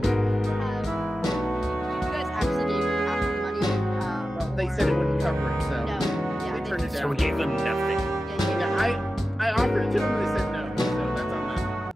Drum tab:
HH |xxxxxx|xxxxxx|xxxxxx|xxxxxx|
SD |---o--|---o--|---o--|---o--|
BD |o-o--o|o-o--o|o-o--o|o-o--o|

HH |xxxxxx|
SD |---o--|
BD |o-o--o|